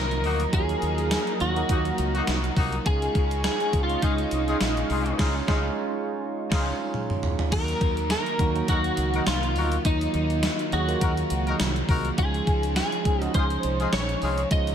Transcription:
Already playing: C2 D#3 F3 F#3 A#3 D#4 F4 F#4 A#4 D#5 A#5 D#6
0.11 closed hi-hat
0.24 D2 A#3 D#4 F#4, open hi-hat
0.40 closed hi-hat
0.52 D#2 D#3 F#3 A#3 D#4 F4 G#4, kick, closed hi-hat
0.69 closed hi-hat
0.81 D#2 A#3 D#4, closed hi-hat
0.98 closed hi-hat
1.11 snare, closed hi-hat, tambourine
1.27 closed hi-hat
1.40 D#2 F#3 A#3 D#4 F#4, closed hi-hat
1.56 F#3 A#3 D#4 F#4, closed hi-hat
1.68 D#2 D#3 A#3 D#4 F#4, kick, closed hi-hat
1.74 D#4
1.85 closed hi-hat
1.98 C#2, closed hi-hat
2.15 A#3 D#4 F#4, closed hi-hat
2.27 C2, snare, closed hi-hat, tambourine
2.44 closed hi-hat
2.57 C2 A#3 D#4 F#4, kick, open hi-hat
2.72 closed hi-hat
2.85 C#2 C#3 G#3 C#4 D#4 F4 G#4 D#5 F5 C#6, kick, closed hi-hat
3.02 closed hi-hat
3.14 C#2 G#3 C#4, kick, closed hi-hat
3.31 closed hi-hat
3.44 G#4, snare, closed hi-hat, tambourine
3.60 closed hi-hat
3.73 C#2 G#3 C#4 D#4 F4, kick, closed hi-hat
3.83 F4
3.89 G#3 C#4 D#4 F4, closed hi-hat
4.00 C#2 C#3 G#3 D#4 F4 G#4, kick, closed hi-hat
4.07 C#4
4.18 closed hi-hat
4.31 C2, closed hi-hat
4.48 D#4 F4 G#4, closed hi-hat
4.61 A#1, snare, closed hi-hat, tambourine
4.77 closed hi-hat
4.90 C2 D#4 F4 G#4, open hi-hat
5.06 closed hi-hat
5.18 C#2 C#3 G#3 C#4 D#4 F4 G#4, kick, snare, crash
5.47 C#2 G#3 C#4 D#4 F4 G#4, kick, snare
6.50 C#2 C#3 G#3 C#4 D#4 F4 G#4, kick, snare, crash
6.56 C#4
6.94 mid tom
7.10 mid tom
7.23 floor tom
7.39 floor tom
7.51 D#2 D#3 F#3 A#3 D#4 F#4 A#4, kick, closed hi-hat, crash
7.68 closed hi-hat
7.80 D#2 A#3 D#4, kick, closed hi-hat
7.97 closed hi-hat
8.10 A#4, snare, closed hi-hat, tambourine
8.26 closed hi-hat
8.39 D#2 D#3 F#3 A#3 D#4 F#4, kick, closed hi-hat
8.55 D#3 F#3 A#3 D#4 F#4, closed hi-hat
8.67 D#2 D#3 A#3 D#4 F#4 A#4, kick, closed hi-hat
8.73 D#4
8.84 closed hi-hat
8.97 C#2, closed hi-hat
9.14 D#4 F#4 A#4, closed hi-hat
9.27 C2 F4, snare, closed hi-hat, tambourine
9.43 closed hi-hat
9.56 D2 D#4 F#4 A#4, open hi-hat
9.72 closed hi-hat
9.84 D#2 D#3 F#3 A#3 D#4 F4, kick, closed hi-hat
10.01 closed hi-hat
10.13 D#2 A#3 D#4, closed hi-hat
10.30 closed hi-hat
10.43 snare, closed hi-hat, tambourine
10.59 closed hi-hat
10.72 D#2 D#3 F#3 A#3 D#4 F#4 G#4, closed hi-hat
10.88 D#3 F#3 A#3 D#4 F4, closed hi-hat
10.96 F#4
11.00 D#2 D#3 A#3 D#4 F#4 A#4, kick, closed hi-hat
11.06 D#4
11.17 closed hi-hat
11.30 C#2, closed hi-hat
11.47 D#4 F#4 A#4, closed hi-hat
11.60 C2, snare, closed hi-hat, tambourine
11.76 closed hi-hat
11.89 C2 D#4 F#4 A#4, kick, open hi-hat
12.05 closed hi-hat
12.17 C#2 C#3 F3 G#3 C#4 D#4 F4 G#4, kick, closed hi-hat
12.34 closed hi-hat
12.46 C#2 G#3 C#4, kick, closed hi-hat
12.63 closed hi-hat
12.76 G#4, snare, closed hi-hat, tambourine
12.92 closed hi-hat
13.05 C#2 F3 G#3 C#4 D#4 G#4, kick, closed hi-hat
13.21 F3 G#3 C#4 D#4 F#4 G#4, closed hi-hat
13.33 C#2 C#3 G#3 D#4 F4 G#4 C5, kick, closed hi-hat
13.39 C#4
13.50 closed hi-hat
13.63 C2, closed hi-hat
13.80 D#4 F4 G#4, closed hi-hat
13.93 A#1 C#5, snare, closed hi-hat, tambourine
14.09 closed hi-hat
14.22 C2 D#4 F4 G#4, open hi-hat
14.38 closed hi-hat
14.51 C#2 C#3 F3 G#3 C#4 D#4 F4 D#5, kick, closed hi-hat
14.67 closed hi-hat

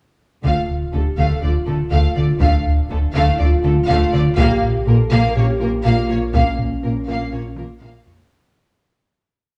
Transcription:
0.43 D1 D2 D3 A3 F4 F5, taiko
0.69 D2
0.93 D2 D3 A3 D4 G4 A4
1.17 D2 D3 A3 F5, taiko
1.30 A4
1.41 D2 D3 F3 A3 F4 D5
1.66 D2 D3 A3 A4
1.91 D2 D3 A3 F5
2.16 D2 D3 A3 D5
2.40 D2 D3 A3 D4 F5, taiko
2.66 D2
2.89 D2 D3 A3 D4 A4
3.14 D2 D3 A3 F5
3.29 E4
3.39 D2 D3 F3 A3 F4 D5
3.63 D2 D3 A3 A4
3.88 D2 D3 A3 F5
4.12 D2 D3 A3 D5
4.37 A#1 A#2 A#3 G4 F5, taiko
4.62 A#2, taiko low-mid
4.87 A#1 A#2 A#3 A4 A#4
5.11 A#1 A#2 A#3 F5
5.24 A#4
5.35 A#1 A#2 A#3 C#4 G4 C#5
5.60 A#1 A#2 A#3 F4 A#4
5.84 A#1 A#2 A#3 F4 F5
6.09 A#1 A#2 A#3 F4 C#5
6.33 A#1 A#2 A#3 C#4 F5, taiko
6.58 A#2, taiko low-mid
6.83 A#1 A#2 A#3 A#4
7.07 A#1 A#2 A#3 F5
7.32 A#1 A#2 A#3 C#4 C#5
7.57 A#1 A#2 A#3 F4 A#4, taiko mid
7.80 A#1 A#2 A#3 F5, taiko high
8.05 A#1 A#2 A#3 F4 C#5, taiko low

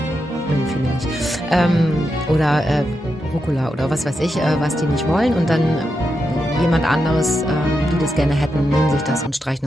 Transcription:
Already playing: D#3 C4
0.11 D#2 A#3 A#4 D#5
0.29 D#3 A#3 A#4
0.47 D#2 G3 G4 A#4
0.66 D#2 D#5
0.84 D#2 D#3 G3 A#3 G4 G5
1.01 A#1 A#2 A#3 D#4 A#4 D#5
1.20 A#1 D4 D5
1.37 F3 A#3 D4 D5
1.56 A#1 G3 G4 A#4
1.74 A#1 F3 F4 D5
1.92 A#1 F3 A#3 F4 F5
2.11 B1 F#3 C#4 F#4 C#5
2.29 B1 B3 B4
2.47 D#3 F#3 B3 B4
2.66 B1 G#3 F#4 G#4
2.84 B1 B4
3.03 B1 D#3 F#3 F#4 D#5
3.21 D#2 D#3 G3 D#4 A#4
3.41 D#2 D#5
3.60 D#3 G3
3.78 D#2 F3 G#3 F4 A#4 F5
3.97 D#2 D#3 G3 D#4 D#5
4.15 D#2 D#3 G3 D#4 G4 D#5 G5 D#6
4.33 D#2 D#3 C4 D#4 C5 D#5 G5 A#5 C6, tam-tam
4.52 D#2 G3 A#3 D4 A#4 A#5
4.70 D#3 A#3 D4 A#4 A#5
4.88 D#2 D#3 G3 A#3 G4 D#5 G5
5.07 D#2 G3
5.26 D#2 D#3 G3 A#3 G4 G5
5.43 A#1 D3 F3 A#3 D4 F4 F5
5.63 A#1 F3 G3 A#3 G4 G5
5.80 D3 F3 G#3 A#3 F4 F5
5.99 A#1 D3 D#3 G3 D#4 D#5
6.16 A#1 D3 F3 D4 D5
6.35 A#1 D3 A#3 D4 F4 D5 D6
6.53 B1 D#3 B3 D#4 B4 D#5 F#5 B5
6.71 B1 D#3 A#3 C#4 A#4 A#5
6.90 D#3 F#3 A#3 C#4 A#4 A#5
7.07 B1 D#3 F#3 B3 F#4 D#5 F#5
7.26 B1 D#3
7.44 B1 D#3 F#3 A#3 F#4 F#5
7.61 C2 C3 D#3 G#3 D#4 D#5 G#5
7.79 C2 C3 F3 G#3 F4 F5
7.98 D#3 G3 G#3 D#4 D#5
8.17 C2 C3
8.35 C2 C3
8.52 C2 D#3 G#3
8.71 D#2 D#3 C4 D#4 C5 D#5 G5 A#5 C6
8.90 D#2 G3 A#3 D4 A#4 A#5
9.07 D#3 A#3 D4 A#4 A#5

